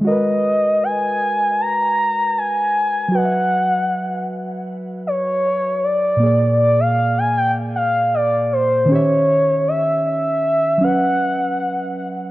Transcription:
<<
  \new Staff \with { instrumentName = "Soft synth lead" } { \time 4/4 \key gis \minor \tempo 4 = 78 dis''4 gis''4 ais''4 gis''4 | fis''2 r8 cis''4 d''8~ | d''8 d''16 eis''8 gis''16 g''8 eis''8 d''8 bis'8 cis''8~ | cis''8 e''8 e''4 fis''4. r8 | }
  \new Staff \with { instrumentName = "Synth keys" } { \time 4/4 \key gis \minor <gis fis' ais' b'>1 | <fis fis' b' dis'' e''>1 | <ais, ais gis' d''>2.~ <ais, ais gis' d''>8 <dis cis' g' e''>8~ | <dis cis' g' e''>2 <fis cis' b' e''>2 | }
>>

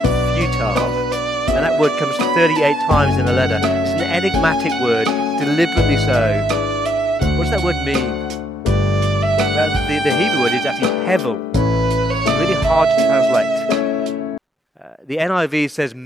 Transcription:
<<
  \new Staff \with { instrumentName = "Violin" } { \time 4/4 \key fis \minor \tempo 4 = 84 d''8 cis''8 b'8 d''8 e''8 d''8 b''8 a''8 | gis''8 fis''8 e''8 fis''8 gis''8 fis''8 gis''8 fis''8~ | fis''8 e''8 d''8 e''8 fis''4. r8 | \key g \lydian d''8. e''16 fis''8 g''2 r8 |
b'8. cis''16 d''8 e''2 r8 | }
  \new Staff \with { instrumentName = "Grand piano" } { \time 4/4 \key fis \minor <b d' fis' b'>4 <b d' fis' d''>4 <b d' fis' gis'>4 <b d' fis' cis''>4 | <a cis' fis' cis''>4 <a cis' fis' cis''>4 <a cis' fis' cis''>4 <a cis' fis' cis''>4 | <gis d' e' b'>4 <gis d' e' b'>4 <a d' fis' c''>4 <a d' fis' c''>4 | \key g \lydian <a d' g' b'>4 <a d' g' b'>4 <a d' g' b'>4 <a d' g' b'>4 |
<a cis' e' cis''>4 <cis a e' e''>4 <a cis' e' cis''>4 <a cis' e' cis''>4 | }
  \new Staff \with { instrumentName = "Grand piano" } { \clef bass \time 4/4 \key fis \minor <b,, b,>1 | <fis,, fis,>1 | <gis,, gis,>2 <d, d>2 | \key g \lydian <g,, g,>1 |
<a,, a,>1 | }
  \new Staff \with { instrumentName = "Fingered electric bass" } { \clef bass \time 4/4 \key fis \minor b,,1 | fis,,1 | gis,,2 d,2 | \key g \lydian g,,1 |
a,,1 | }
  \new DrumStaff \with { instrumentName = "Drums" } \drummode { \time 4/4 <hh bd>8 hh8 <hh ss>8 hh8 <hh bd>8 hh8 <hh ss>8 hh8 | <hh bd>8 hh8 <hh ss>8 hh8 <hh bd>8 hh8 <hh ss>8 hh8 | <hh bd>8 hh8 <hh ss>8 hh8 <hh bd>8 hh8 <hh ss>8 hh8 | <hh bd>8 hh8 <hh ss>8 <hh bd>8 hh8 hh8 <hh ss>8 hh8 |
<hh bd>8 hh8 <hh ss>8 <hh bd>8 hh8 hh8 <hh ss>8 hh8 | }
>>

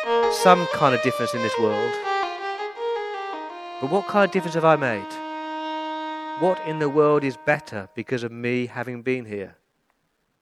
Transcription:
\new Staff \with { instrumentName = "Violin" } { \time 3/4 \key ees \major \tempo 4 = 73 bes16 aes'16 bes'16 c''16 d''16 ees''16 d''8 c''16 bes'16 aes'8 | g'16 f'16 g'16 aes'16 bes'16 aes'16 g'16 ees'16 f'4 | ees'2.~ | ees'2. | }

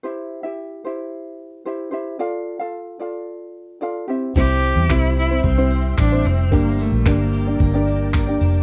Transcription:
<<
  \new Staff \with { instrumentName = "Ambient pad" } { \time 4/4 \key c \major \tempo 4 = 111 r1 | r1 | <c'' e'' g'' e'''>1 | <bes' d'' g'' d'''>1 | }
  \new Staff \with { instrumentName = "Ukulele" } { \time 4/4 \key c \major <e' g' c'' e''>8. <e' g' e''>8. <e' g' c'' e''>4. <e' g' c'' e''>8 <e' g' c'' e''>8 | <f' a' d'' f''>8. <f' a' f''>8. <f' a' d'' f''>4. <f' a' d'' f''>8 <c' e' g' e''>8 | <c' e' g' c''>4 <c' e' g' c''>8. <c' e' c''>8 <c' e' g' c''>4 <c' e' c''>8. | <d' g' bes' d''>4 <d' g' bes' d''>8. <d' g' d''>8 <d' g' bes' d''>4 <d' g' d''>8. | }
  \new Staff \with { instrumentName = "Cello" } { \time 4/4 \key c \major r1 | r1 | g'4 e'8 e'8 c'4 d'8 c'8 | bes8 a8 bes4 r2 | }
  \new Staff \with { instrumentName = "Clean electric guitar" } { \time 4/4 \key c \major r1 | r1 | <g e'>4 c'8 e'8 g8 c'8 g8 c'8 | <g g'>8 bes8 d'8 g'8 bes8 d'8 bes8 d'8 | }
  \new Staff \with { instrumentName = "Fingered electric bass" } { \clef bass \time 4/4 \key c \major r1 | r1 | c,8. e,16 c,4 c,4 a,,8 f,,8 | g,,8. bes,,16 g,,4 g,,4. f,,8 | }
  \new DrumStaff \with { instrumentName = "Drums" } \drummode { \time 4/4 r4 r4 r4 r4 | r4 r4 r4 r4 | <cymc bd>8 tamb8 <hc bd>8 tamb8 bd8 tamb8 <hc bd>8 tamb8 | bd8 tamb8 <hc bd>8 tamb8 bd8 tamb8 <hc bd>8 tamb8 | }
>>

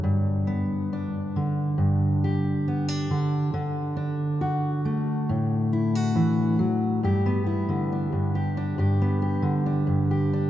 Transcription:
\new Staff \with { instrumentName = "Steel-string acoustic guitar" } { \time 4/4 \key g \major \tempo 4 = 68 << { r8 b8 d'4. g'8 b16 d'8. | r8 d'8 fis'4. e'16 fis'4~ fis'16 | g'16 b16 e'8 d'8 g'16 d'16 g'16 b16 g'8 d'8 g'16 d'16 | } \\ { <g, d>4. d8 g,4. d8 | d4. a8 a,4 e8 fis8 | g,8. d8 g,8. g,8. d8 g,8. | } >> }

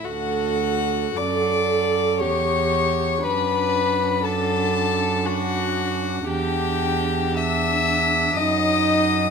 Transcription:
<<
  \new Staff \with { instrumentName = "Violin" } { \time 3/4 \key d \major \tempo 4 = 59 fis''4 d'''4 cis'''4 | b''4 a''4 fis''4 | g''4 e'''4 ees'''4 | }
  \new Staff \with { instrumentName = "Violin" } { \time 3/4 \key d \major fis'4 d''4 cis''4 | b'4 a'4 fis'4 | g'4 e''4 ees''4 | }
  \new Staff \with { instrumentName = "Viola" } { \time 3/4 \key d \major a'4 a'4 g'4 | d'4 d'4 d'4 | d'4 d'4 ees'4 | }
  \new Staff \with { instrumentName = "Cello" } { \clef bass \time 3/4 \key d \major d,4 fis,4 e,4 | fis,2. | e,2 ges,4 | }
>>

